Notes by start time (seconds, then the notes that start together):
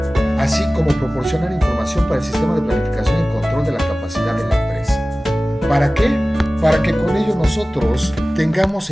Already playing: C#4 E4 A4 B4 C#5
0.03 shaker
0.15 D2 D4 F#4 A4 C#5 E5, kick, shaker
0.25 F#5
0.52 D4 E5, shaker
0.88 A1 D4, snare, shaker
1.24 C#2 F#4, shaker
1.61 D2 A4 D5, kick, shaker
1.97 C#2 D4, kick, shaker
2.20 shaker
2.33 D2 D4 A4, snare, shaker
2.70 G#1 D4 F#4 A4 B4 C#5 F#5, snare, shaker
2.92 shaker
3.06 A1 E4 A4 C#5, kick, shaker
3.42 C#4 E5, shaker
3.65 shaker
3.79 E2 C#4 C#5, snare, shaker
4.15 A1 E4 D5, shaker
4.38 shaker
4.51 A1 A4 E5, kick, shaker
4.88 C#2 C#4 G#5, kick, shaker
5.11 shaker
5.25 A1 C#4 A4, snare, shaker
5.61 C#2 E4 A4 B4 C#5, shaker
5.84 shaker
5.97 D2 D4 F#4 A4 C#5 F#5, kick, shaker
6.01 C#5
6.34 D4, shaker
6.58 shaker
6.70 A1 D4 C#5, snare, shaker
6.93 B4
7.08 C#2 F#4 A4, shaker
7.30 shaker
7.44 D2 A4, kick, snare
7.81 C#2 D4, high tom
8.03 high tom
8.17 D2 D4, mid tom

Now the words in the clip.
así como proporcionar información para el sistema de planificación y control de la capacidad de la empresa. ¿Para qué? Para que con ello nosotros tengamos